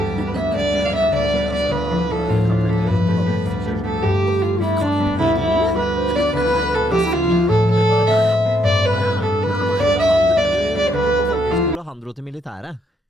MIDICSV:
0, 0, Header, 1, 4, 480
1, 0, Start_track
1, 0, Tempo, 384862
1, 680, Time_signature, 6, 3, 24, 8
1, 14657, End_track
2, 0, Start_track
2, 0, Title_t, "Fiddle"
2, 0, Program_c, 0, 110
2, 0, Note_on_c, 0, 67, 64
2, 335, Note_on_c, 0, 71, 62
2, 354, Note_off_c, 0, 67, 0
2, 448, Note_on_c, 0, 76, 73
2, 467, Note_off_c, 0, 71, 0
2, 681, Note_off_c, 0, 76, 0
2, 687, Note_on_c, 0, 74, 85
2, 1064, Note_on_c, 0, 77, 87
2, 1082, Note_off_c, 0, 74, 0
2, 1169, Note_off_c, 0, 77, 0
2, 1176, Note_on_c, 0, 76, 83
2, 1391, Note_off_c, 0, 76, 0
2, 1420, Note_on_c, 0, 74, 75
2, 1871, Note_off_c, 0, 74, 0
2, 1901, Note_on_c, 0, 74, 79
2, 2138, Note_on_c, 0, 71, 78
2, 2157, Note_off_c, 0, 74, 0
2, 2634, Note_on_c, 0, 69, 70
2, 2653, Note_off_c, 0, 71, 0
2, 2861, Note_on_c, 0, 65, 62
2, 2879, Note_off_c, 0, 69, 0
2, 3357, Note_on_c, 0, 69, 70
2, 3375, Note_off_c, 0, 65, 0
2, 3578, Note_on_c, 0, 71, 78
2, 3597, Note_off_c, 0, 69, 0
2, 4560, Note_off_c, 0, 71, 0
2, 4800, Note_on_c, 0, 69, 72
2, 5029, Note_on_c, 0, 67, 79
2, 5047, Note_off_c, 0, 69, 0
2, 5512, Note_on_c, 0, 65, 75
2, 5531, Note_off_c, 0, 67, 0
2, 5733, Note_off_c, 0, 65, 0
2, 5741, Note_on_c, 0, 64, 71
2, 6008, Note_on_c, 0, 62, 83
2, 6027, Note_off_c, 0, 64, 0
2, 6461, Note_off_c, 0, 62, 0
2, 6468, Note_on_c, 0, 64, 80
2, 6707, Note_off_c, 0, 64, 0
2, 6718, Note_on_c, 0, 64, 90
2, 7149, Note_off_c, 0, 64, 0
2, 7183, Note_on_c, 0, 71, 75
2, 7680, Note_on_c, 0, 74, 83
2, 7698, Note_off_c, 0, 71, 0
2, 7906, Note_off_c, 0, 74, 0
2, 7916, Note_on_c, 0, 71, 96
2, 8409, Note_on_c, 0, 69, 86
2, 8428, Note_off_c, 0, 71, 0
2, 8631, Note_off_c, 0, 69, 0
2, 8636, Note_on_c, 0, 67, 84
2, 8895, Note_on_c, 0, 65, 91
2, 8913, Note_off_c, 0, 67, 0
2, 9335, Note_off_c, 0, 65, 0
2, 9343, Note_on_c, 0, 69, 91
2, 9581, Note_off_c, 0, 69, 0
2, 9613, Note_on_c, 0, 69, 104
2, 10065, Note_on_c, 0, 76, 87
2, 10084, Note_off_c, 0, 69, 0
2, 10607, Note_off_c, 0, 76, 0
2, 10787, Note_on_c, 0, 74, 86
2, 11043, Note_on_c, 0, 71, 94
2, 11062, Note_off_c, 0, 74, 0
2, 11493, Note_off_c, 0, 71, 0
2, 11501, Note_on_c, 0, 69, 72
2, 11761, Note_on_c, 0, 71, 90
2, 11780, Note_off_c, 0, 69, 0
2, 12221, Note_on_c, 0, 74, 104
2, 12240, Note_off_c, 0, 71, 0
2, 12458, Note_off_c, 0, 74, 0
2, 12466, Note_on_c, 0, 76, 90
2, 12932, Note_on_c, 0, 74, 79
2, 12950, Note_off_c, 0, 76, 0
2, 13416, Note_off_c, 0, 74, 0
2, 13426, Note_on_c, 0, 74, 85
2, 13558, Note_on_c, 0, 72, 63
2, 13577, Note_off_c, 0, 74, 0
2, 13661, Note_on_c, 0, 71, 95
2, 13679, Note_off_c, 0, 72, 0
2, 14067, Note_off_c, 0, 71, 0
2, 14075, Note_on_c, 0, 71, 62
2, 14132, Note_on_c, 0, 69, 84
2, 14150, Note_off_c, 0, 71, 0
2, 14358, Note_on_c, 0, 65, 79
2, 14377, Note_off_c, 0, 69, 0
2, 14645, Note_off_c, 0, 65, 0
2, 14657, End_track
3, 0, Start_track
3, 0, Title_t, "Flute"
3, 0, Program_c, 1, 73
3, 4791, Note_on_c, 1, 69, 64
3, 4926, Note_off_c, 1, 69, 0
3, 4937, Note_on_c, 1, 69, 55
3, 5034, Note_on_c, 1, 67, 66
3, 5053, Note_off_c, 1, 69, 0
3, 5698, Note_on_c, 1, 65, 47
3, 5717, Note_off_c, 1, 67, 0
3, 5752, Note_on_c, 1, 64, 70
3, 5771, Note_off_c, 1, 65, 0
3, 6006, Note_off_c, 1, 64, 0
3, 6013, Note_on_c, 1, 62, 62
3, 6476, Note_on_c, 1, 64, 69
3, 6495, Note_off_c, 1, 62, 0
3, 6728, Note_off_c, 1, 64, 0
3, 6735, Note_on_c, 1, 64, 67
3, 7184, Note_on_c, 1, 71, 76
3, 7202, Note_off_c, 1, 64, 0
3, 7439, Note_on_c, 1, 72, 69
3, 7458, Note_off_c, 1, 71, 0
3, 7660, Note_off_c, 1, 72, 0
3, 7668, Note_on_c, 1, 74, 85
3, 7884, Note_off_c, 1, 74, 0
3, 7906, Note_on_c, 1, 71, 92
3, 8621, Note_on_c, 1, 67, 84
3, 8639, Note_off_c, 1, 71, 0
3, 8783, Note_off_c, 1, 67, 0
3, 8796, Note_on_c, 1, 64, 48
3, 8884, Note_on_c, 1, 65, 75
3, 8903, Note_off_c, 1, 64, 0
3, 9340, Note_on_c, 1, 69, 86
3, 9359, Note_off_c, 1, 65, 0
3, 9593, Note_off_c, 1, 69, 0
3, 9601, Note_on_c, 1, 69, 63
3, 9813, Note_off_c, 1, 69, 0
3, 9832, Note_on_c, 1, 74, 78
3, 10044, Note_off_c, 1, 74, 0
3, 10066, Note_on_c, 1, 76, 93
3, 10466, Note_off_c, 1, 76, 0
3, 10786, Note_on_c, 1, 74, 94
3, 11021, Note_off_c, 1, 74, 0
3, 11034, Note_on_c, 1, 71, 69
3, 11487, Note_on_c, 1, 69, 74
3, 11506, Note_off_c, 1, 71, 0
3, 11748, Note_off_c, 1, 69, 0
3, 11754, Note_on_c, 1, 71, 74
3, 12180, Note_off_c, 1, 71, 0
3, 12213, Note_on_c, 1, 74, 90
3, 12451, Note_off_c, 1, 74, 0
3, 12468, Note_on_c, 1, 76, 69
3, 12922, Note_on_c, 1, 74, 82
3, 12941, Note_off_c, 1, 76, 0
3, 13181, Note_off_c, 1, 74, 0
3, 13417, Note_on_c, 1, 74, 83
3, 13631, Note_on_c, 1, 71, 81
3, 13650, Note_off_c, 1, 74, 0
3, 14123, Note_on_c, 1, 69, 71
3, 14142, Note_off_c, 1, 71, 0
3, 14356, Note_on_c, 1, 65, 84
3, 14375, Note_off_c, 1, 69, 0
3, 14614, Note_off_c, 1, 65, 0
3, 14619, Note_on_c, 1, 64, 63
3, 14657, Note_off_c, 1, 64, 0
3, 14657, End_track
4, 0, Start_track
4, 0, Title_t, "Harp"
4, 0, Program_c, 2, 46
4, 0, Note_on_c, 2, 38, 51
4, 0, Note_on_c, 2, 55, 47
4, 0, Note_on_c, 2, 57, 50
4, 0, Note_on_c, 2, 59, 41
4, 0, Note_on_c, 2, 62, 50
4, 0, Note_on_c, 2, 64, 47
4, 0, Note_on_c, 2, 69, 44
4, 166, Note_off_c, 2, 55, 0
4, 171, Note_on_c, 2, 55, 46
4, 203, Note_off_c, 2, 59, 0
4, 208, Note_on_c, 2, 59, 39
4, 242, Note_off_c, 2, 62, 0
4, 247, Note_on_c, 2, 62, 44
4, 418, Note_off_c, 2, 55, 0
4, 433, Note_on_c, 2, 55, 47
4, 436, Note_off_c, 2, 59, 0
4, 441, Note_on_c, 2, 59, 45
4, 442, Note_off_c, 2, 62, 0
4, 447, Note_on_c, 2, 62, 50
4, 661, Note_off_c, 2, 38, 0
4, 676, Note_on_c, 2, 38, 59
4, 799, Note_off_c, 2, 64, 0
4, 917, Note_off_c, 2, 55, 0
4, 929, Note_off_c, 2, 59, 0
4, 930, Note_on_c, 2, 55, 44
4, 932, Note_off_c, 2, 62, 0
4, 934, Note_on_c, 2, 59, 40
4, 937, Note_on_c, 2, 62, 49
4, 1140, Note_off_c, 2, 55, 0
4, 1153, Note_off_c, 2, 59, 0
4, 1155, Note_on_c, 2, 55, 44
4, 1158, Note_on_c, 2, 59, 39
4, 1163, Note_off_c, 2, 62, 0
4, 1168, Note_on_c, 2, 62, 50
4, 1384, Note_off_c, 2, 38, 0
4, 1399, Note_on_c, 2, 38, 59
4, 1638, Note_off_c, 2, 55, 0
4, 1653, Note_on_c, 2, 55, 38
4, 1655, Note_off_c, 2, 59, 0
4, 1660, Note_on_c, 2, 59, 39
4, 1664, Note_off_c, 2, 62, 0
4, 1669, Note_on_c, 2, 62, 48
4, 1732, Note_off_c, 2, 69, 0
4, 1875, Note_off_c, 2, 55, 0
4, 1888, Note_on_c, 2, 55, 41
4, 1891, Note_off_c, 2, 59, 0
4, 1896, Note_on_c, 2, 59, 41
4, 1897, Note_off_c, 2, 62, 0
4, 1902, Note_on_c, 2, 62, 51
4, 2108, Note_off_c, 2, 38, 0
4, 2123, Note_on_c, 2, 38, 53
4, 2192, Note_off_c, 2, 55, 0
4, 2372, Note_on_c, 2, 53, 49
4, 2378, Note_off_c, 2, 62, 0
4, 2383, Note_on_c, 2, 62, 41
4, 2391, Note_on_c, 2, 64, 53
4, 2413, Note_off_c, 2, 57, 0
4, 2602, Note_off_c, 2, 53, 0
4, 2613, Note_off_c, 2, 62, 0
4, 2617, Note_on_c, 2, 53, 47
4, 2618, Note_on_c, 2, 62, 39
4, 2625, Note_off_c, 2, 64, 0
4, 2630, Note_on_c, 2, 64, 52
4, 2852, Note_on_c, 2, 45, 60
4, 3099, Note_off_c, 2, 53, 0
4, 3112, Note_off_c, 2, 62, 0
4, 3114, Note_on_c, 2, 53, 47
4, 3117, Note_on_c, 2, 62, 39
4, 3119, Note_off_c, 2, 64, 0
4, 3124, Note_on_c, 2, 64, 53
4, 3328, Note_off_c, 2, 53, 0
4, 3340, Note_off_c, 2, 62, 0
4, 3343, Note_on_c, 2, 53, 45
4, 3345, Note_on_c, 2, 62, 42
4, 3353, Note_off_c, 2, 64, 0
4, 3358, Note_on_c, 2, 64, 51
4, 3577, Note_on_c, 2, 43, 60
4, 3639, Note_off_c, 2, 38, 0
4, 3639, Note_off_c, 2, 45, 0
4, 3639, Note_off_c, 2, 53, 0
4, 3829, Note_on_c, 2, 57, 47
4, 3836, Note_off_c, 2, 59, 0
4, 3841, Note_on_c, 2, 59, 37
4, 3847, Note_on_c, 2, 67, 51
4, 4049, Note_off_c, 2, 57, 0
4, 4054, Note_on_c, 2, 57, 47
4, 4063, Note_off_c, 2, 59, 0
4, 4064, Note_off_c, 2, 67, 0
4, 4068, Note_on_c, 2, 59, 44
4, 4069, Note_on_c, 2, 67, 54
4, 4306, Note_on_c, 2, 38, 56
4, 4362, Note_off_c, 2, 43, 0
4, 4555, Note_off_c, 2, 57, 0
4, 4560, Note_on_c, 2, 57, 49
4, 4562, Note_off_c, 2, 59, 0
4, 4565, Note_off_c, 2, 67, 0
4, 4567, Note_on_c, 2, 59, 34
4, 4570, Note_on_c, 2, 67, 44
4, 4778, Note_off_c, 2, 57, 0
4, 4783, Note_on_c, 2, 57, 45
4, 4785, Note_off_c, 2, 59, 0
4, 4790, Note_on_c, 2, 59, 36
4, 4791, Note_off_c, 2, 67, 0
4, 4796, Note_on_c, 2, 67, 51
4, 5024, Note_on_c, 2, 43, 67
4, 5084, Note_off_c, 2, 38, 0
4, 5734, Note_on_c, 2, 55, 38
4, 5740, Note_off_c, 2, 59, 0
4, 5741, Note_off_c, 2, 62, 0
4, 5745, Note_on_c, 2, 59, 37
4, 5746, Note_on_c, 2, 62, 45
4, 6215, Note_off_c, 2, 55, 0
4, 6227, Note_on_c, 2, 55, 46
4, 6231, Note_off_c, 2, 59, 0
4, 6235, Note_off_c, 2, 62, 0
4, 6236, Note_on_c, 2, 59, 45
4, 6239, Note_on_c, 2, 62, 50
4, 6466, Note_on_c, 2, 38, 69
4, 6526, Note_off_c, 2, 43, 0
4, 6615, Note_off_c, 2, 64, 0
4, 7167, Note_off_c, 2, 55, 0
4, 7179, Note_on_c, 2, 55, 40
4, 7182, Note_off_c, 2, 59, 0
4, 7187, Note_on_c, 2, 59, 43
4, 7188, Note_off_c, 2, 62, 0
4, 7193, Note_on_c, 2, 62, 50
4, 7653, Note_off_c, 2, 55, 0
4, 7667, Note_on_c, 2, 55, 51
4, 7668, Note_off_c, 2, 59, 0
4, 7673, Note_on_c, 2, 59, 46
4, 7674, Note_off_c, 2, 62, 0
4, 7679, Note_on_c, 2, 62, 54
4, 7732, Note_off_c, 2, 67, 0
4, 7886, Note_off_c, 2, 38, 0
4, 7901, Note_on_c, 2, 38, 59
4, 7965, Note_off_c, 2, 55, 0
4, 8615, Note_off_c, 2, 62, 0
4, 8617, Note_on_c, 2, 53, 43
4, 8620, Note_on_c, 2, 62, 42
4, 8629, Note_on_c, 2, 64, 50
4, 8935, Note_off_c, 2, 57, 0
4, 9087, Note_off_c, 2, 53, 0
4, 9099, Note_off_c, 2, 62, 0
4, 9100, Note_on_c, 2, 53, 50
4, 9104, Note_on_c, 2, 62, 39
4, 9109, Note_off_c, 2, 64, 0
4, 9114, Note_on_c, 2, 64, 58
4, 9336, Note_on_c, 2, 45, 66
4, 9402, Note_off_c, 2, 38, 0
4, 9402, Note_off_c, 2, 53, 0
4, 10045, Note_off_c, 2, 59, 0
4, 10046, Note_on_c, 2, 57, 39
4, 10050, Note_on_c, 2, 59, 42
4, 10059, Note_on_c, 2, 60, 48
4, 10532, Note_off_c, 2, 57, 0
4, 10537, Note_on_c, 2, 57, 44
4, 10538, Note_off_c, 2, 59, 0
4, 10543, Note_on_c, 2, 59, 42
4, 10544, Note_off_c, 2, 60, 0
4, 10548, Note_on_c, 2, 60, 50
4, 10765, Note_on_c, 2, 43, 64
4, 10838, Note_off_c, 2, 45, 0
4, 11479, Note_on_c, 2, 55, 43
4, 11484, Note_off_c, 2, 59, 0
4, 11489, Note_off_c, 2, 62, 0
4, 11489, Note_on_c, 2, 59, 41
4, 11494, Note_on_c, 2, 62, 44
4, 11564, Note_off_c, 2, 60, 0
4, 11962, Note_off_c, 2, 55, 0
4, 11973, Note_on_c, 2, 55, 46
4, 11980, Note_off_c, 2, 59, 0
4, 11982, Note_off_c, 2, 62, 0
4, 11985, Note_on_c, 2, 59, 40
4, 11987, Note_on_c, 2, 62, 53
4, 12199, Note_on_c, 2, 38, 64
4, 12272, Note_off_c, 2, 43, 0
4, 12371, Note_off_c, 2, 64, 0
4, 12901, Note_off_c, 2, 55, 0
4, 12914, Note_off_c, 2, 59, 0
4, 12916, Note_on_c, 2, 55, 46
4, 12919, Note_on_c, 2, 59, 41
4, 12928, Note_off_c, 2, 62, 0
4, 12933, Note_on_c, 2, 62, 51
4, 13388, Note_off_c, 2, 55, 0
4, 13400, Note_on_c, 2, 55, 51
4, 13407, Note_off_c, 2, 59, 0
4, 13409, Note_off_c, 2, 62, 0
4, 13411, Note_on_c, 2, 59, 40
4, 13414, Note_on_c, 2, 62, 56
4, 13617, Note_off_c, 2, 38, 0
4, 13632, Note_on_c, 2, 38, 65
4, 13704, Note_off_c, 2, 55, 0
4, 14345, Note_off_c, 2, 62, 0
4, 14345, Note_on_c, 2, 53, 42
4, 14350, Note_on_c, 2, 62, 39
4, 14358, Note_on_c, 2, 64, 57
4, 14657, Note_off_c, 2, 38, 0
4, 14657, Note_off_c, 2, 53, 0
4, 14657, Note_off_c, 2, 57, 0
4, 14657, Note_off_c, 2, 59, 0
4, 14657, Note_off_c, 2, 62, 0
4, 14657, Note_off_c, 2, 64, 0
4, 14657, End_track
0, 0, End_of_file